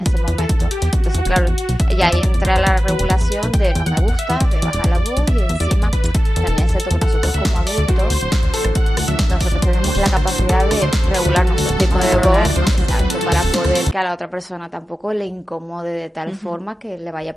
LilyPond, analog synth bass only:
\new Staff \with { instrumentName = "Analog synth bass" } { \clef bass \time 4/4 \key d \mixolydian \tempo 4 = 138 r8 e,16 e,16 r16 e,16 r16 e,16 r8 e,16 e,,16 r16 e,16 r16 b,,16 | r8 e,16 e,16 r16 e,16 r16 e,16 r8 e,16 e,,16 r16 e,16 r16 b,,16 | r8 e,16 e,16 r16 e,16 r16 e,16 r8 e,16 e,,16 r16 e,16 r16 b,,16 | r8 e,16 e,16 r16 e,16 r16 e,16 r8 e,16 e,,16 r16 e,16 r16 e,16 |
r8 d,16 d,16 r16 d,16 r16 d,16 r8 d,16 d,,16 r16 d,16 r16 a,,16 | r8 d,16 d,16 r16 d,16 r16 d,16 r8 d,16 d,,16 r16 d,16 r16 a,,16 | r8 d,16 d,16 r16 d,16 r16 d,16 r8 d,16 d,,16 r16 d,16 r16 a,,16 | r8 d,16 d,16 r16 d,16 r16 d,16 r8 d,16 d,,16 r16 d,16 r16 d,16 | }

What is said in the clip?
ese momento. Entonces, claro, y ahí entra la regulación de no me gusta, de bajar la voz y encima también es cierto que nosotros como adultos nosotros tenemos la capacidad de regular nuestro tono de, controlar voz, nosotros, exacto, sí, para poder sí. que a la otra persona tampoco le incomode de tal forma que le vaya a